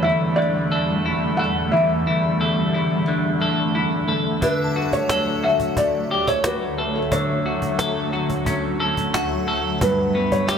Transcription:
0.00 4.38 E2 medium
0.00 9.78 D3 medium
0.00 1.72 E3 medium
0.00 4.38 G3 medium
0.00 4.38 A3 medium
0.00 0.71 A4 soft
0.00 0.38 E5 medium
0.04 1.04 E4 medium
0.36 3.07 D3 medium
0.36 1.41 D5 medium
0.72 1.39 A4 medium
1.06 2.06 E4 soft
1.37 2.40 A4 medium
1.37 1.73 F#5 medium
1.72 4.42 E3 medium
1.72 3.03 E5 medium
2.07 2.73 E4 soft
2.41 3.41 A4 medium
2.74 3.74 E4 medium
3.08 4.42 D3 medium
3.42 4.08 A4 medium
3.75 4.49 E4 medium
4.08 5.09 A4 medium
4.42 9.77 D2 medium
4.42 7.11 D3 medium
4.42 9.77 F#3 medium
4.42 9.78 A3 medium
4.42 4.95 B4 medium
4.42 6.28 E5 medium
4.42 cajon bass medium
4.64 6.47 A5 soft
4.76 5.42 F#4 medium
4.93 5.45 C#5 loud
4.93 cajon bass medium
5.09 6.11 A4 medium
5.09 cajon slap medium
5.44 6.43 F#4 medium
5.44 5.78 E5 medium
5.60 cajon bass medium
5.77 6.29 D5 medium
5.77 cajon bass medium
6.11 6.28 G4 medium
6.27 6.77 A4 soft
6.27 6.45 C#5 medium
6.27 cajon bass medium
6.44 7.45 F#4 medium
6.44 6.97 B4 medium
6.44 cajon slap loud
6.78 7.79 A4 medium
6.95 7.11 A4 medium
7.12 10.58 D3 medium
7.12 8.09 C#5 medium
7.12 cajon bass loud
7.46 8.12 F#4 medium
7.62 cajon bass medium
7.79 8.80 A4 medium
7.79 cajon slap medium
8.13 9.13 F#4 medium
8.30 cajon bass medium
8.46 9.88 C#4 medium
8.46 cajon bass medium
8.80 9.47 A4 medium
8.97 cajon bass medium
9.14 9.88 F#4 medium
9.14 10.11 F#5 soft
9.14 cajon slap loud
9.48 10.18 A4 medium
9.81 10.58 G2 medium
9.81 10.58 E3 medium
9.81 10.58 A3 medium
9.81 10.58 B3 medium
9.81 10.34 B4 medium
9.81 cajon bass loud
10.15 10.58 B3 medium
10.32 10.58 C#5 medium
10.32 cajon bass medium
10.48 10.58 G4 medium
10.48 10.58 E5 medium
10.48 cajon slap medium

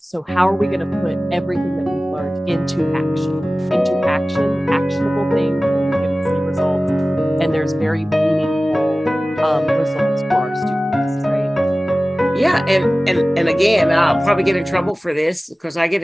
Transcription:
0.28 2.12 F#2 medium
0.61 1.82 C#3 soft
0.92 2.13 G#3 soft
1.55 2.15 C#4 soft
1.86 2.16 F#4 soft
2.18 4.02 F#2 medium
2.49 3.70 C#3 soft
2.79 3.42 D#3 medium
3.43 4.04 F#3 soft
3.71 4.04 B3 soft
3.71 4.05 D#5 medium
4.03 5.89 F#2 medium
4.03 4.34 C#5 medium
4.35 4.99 C#3 soft
4.35 4.69 C#5 medium
4.67 5.90 C#4 soft
4.67 5.33 B4 medium
5.00 5.62 C#3 soft
5.31 5.92 G#3 soft
5.31 5.63 A#4 medium
5.62 5.93 C#3 soft
5.62 5.91 C#5 medium
5.92 7.77 F#2 medium
5.92 6.25 C#5 medium
6.25 6.87 C#3 soft
6.25 6.57 B4 medium
6.57 7.17 F#3 soft
6.57 7.46 D#5 medium
6.88 7.49 C#3 soft
7.17 7.78 D#3 medium
7.50 7.80 C#3 soft
7.80 9.64 G#2 medium
8.12 8.72 D#3 soft
8.12 8.70 D#5 medium
8.43 9.64 D#4 medium
8.73 9.36 D#3 soft
8.73 9.07 C#5 medium
9.05 9.66 B3 medium
9.05 9.35 B4 medium
9.37 9.67 D#3 soft
9.37 9.70 D#5 medium
9.68 10.90 C#3 medium
9.68 9.97 C#5 medium
9.99 10.61 G#3 soft
9.99 10.32 C#5 medium
10.30 10.93 F#4 medium
10.30 10.96 F#5 medium
10.62 10.93 G#3 soft
10.93 11.55 C#3 medium
10.93 11.00 F5 medium
11.24 11.56 G#3 soft
11.24 11.58 D#5 medium
11.56 13.43 F#2 medium
11.56 11.87 C#5 medium
11.88 12.52 C#3 soft
11.88 12.21 C#5 medium
12.19 13.43 C#4 medium
12.19 12.85 B4 medium
12.53 13.14 C#3 soft
12.82 13.45 A#3 soft
12.82 13.14 A#4 medium
13.15 13.46 C#3 soft
13.15 13.48 A#4 medium
13.48 14.91 F2 medium
13.48 13.80 C#5 medium
13.78 14.41 C#3 soft
13.78 14.11 D#5 medium
14.09 14.91 C#4 soft
14.09 14.91 F5 medium
14.42 14.91 C#3 soft
14.73 14.91 F3 soft

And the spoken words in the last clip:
So, how are we going to put everything that we've learned into action, into action, actionable things where we can see results and there's very meaningful um, results for our students, right? Yeah, and and and again, I'll probably get in trouble for this because I get